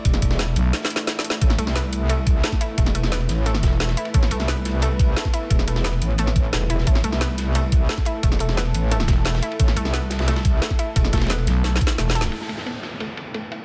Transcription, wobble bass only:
X:1
M:4/4
L:1/8
Q:1/4=176
K:Am
V:1 name="Wobble bass" clef=bass
E,,,3 z4 z | A,,, C,,4- C,, z2 | E,,,3 A,,,2 z3 | A,,, C,,4- C,, z2 |
E,,,3 A,,,3 E,,, E,,, | A,,, C,,4- C,, z2 | E,,,3 A,,,2 z3 | A,,, C,,4- C,, z2 |
E,,,3 z4 z | z8 |]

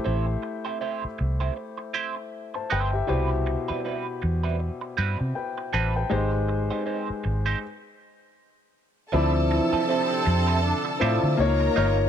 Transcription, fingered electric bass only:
X:1
M:4/4
L:1/16
Q:"Swing 16ths" 1/4=79
K:Ddor
V:1 name="Fingered electric bass" clef=bass
A,,,2 z4 C,,2 z6 G,,,2 | C,,3 z3 E,,3 z G,, C, z2 A,,,2 | _A,,,4 z2 A,,,2 z8 | D,,3 z3 F,,3 z A,, D, _D,,2 G,,,2 |]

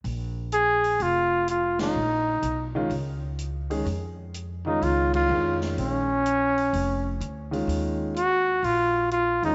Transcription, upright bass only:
X:1
M:4/4
L:1/8
Q:"Swing" 1/4=126
K:Bbm
V:1 name="Upright bass" clef=bass
B,,,4 F,,,4 | B,,,2 _C,,2 D,,4 | F,,4 D,,2 F,,2 | B,,,4 F,,,2 =D,,2 |
E,,4 B,,,3 =E,, |]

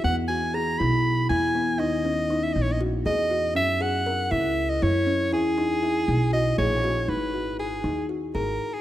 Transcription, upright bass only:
X:1
M:7/8
L:1/8
Q:1/4=119
K:G#m
V:1 name="Upright bass" clef=bass
E,,3 B,,,2 E,,2 | D,,3 A,,,2 E,,2 | F,,3 C,,2 F,,2 | E,,3 B,,,2 A,,,2 |
G,,,3 D,,2 G,,, z |]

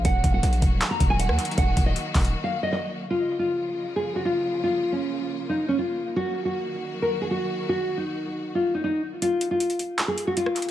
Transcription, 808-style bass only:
X:1
M:4/4
L:1/16
Q:1/4=157
K:Ebdor
V:1 name="808-style bass" clef=bass
E,,,2 E,,,2 B,,,2 E,,,2 z2 E,,,3 E,, z2 | E,,,2 E,,,2 z2 E,,,2 z8 | z16 | z16 |
z16 | z16 | z16 |]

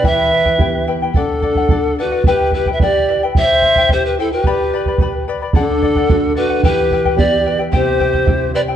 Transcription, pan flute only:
X:1
M:2/4
L:1/16
Q:1/4=109
K:Em
V:1 name="Pan flute"
e6 z2 | A6 B2 | B2 B3/2 e/2 d3 z | e4 c B A B- |
B6 z2 | A6 B2 | B4 d3 z | c6 d2 |]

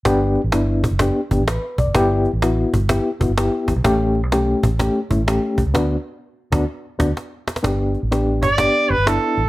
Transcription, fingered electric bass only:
X:1
M:4/4
L:1/16
Q:"Swing" 1/4=126
K:G
V:1 name="Fingered electric bass" clef=bass
G,,,3 A,,, G,,,3 F,,,2 z G,,, A,,,2 z B,,, F,,, | G,,,3 A,,,3 G,,,3 z F,,, G,,,2 z A,,, B,,, | A,,,3 B,,,3 A,,,3 z G,,, A,,,2 z B,,, ^C,, | D,,2 z4 D,,2 z2 D,,2 z4 |
G,,,3 A,,,3 G,,,3 z F,,, G,,,2 z A,,, z |]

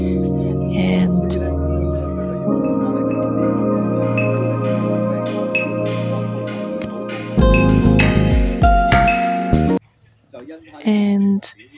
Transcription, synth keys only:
X:1
M:4/4
L:1/16
Q:1/4=98
K:Abmix
V:1 name="Synth keys"
[G,DEFB]16 | [A,CDEB]16- | [A,CDEB]16 | [G,B,CFA]3 [G,B,CFA]8- [G,B,CFA]3 z [G,DEFB] |]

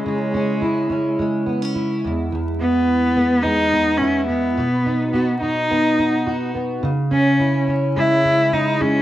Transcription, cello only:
X:1
M:4/4
L:1/8
Q:"Swing 16ths" 1/4=106
K:E
V:1 name="Cello"
G,4 z4 | z B,3 D2 C B,- | B,2 B, D4 z | z C2 z E2 D C |]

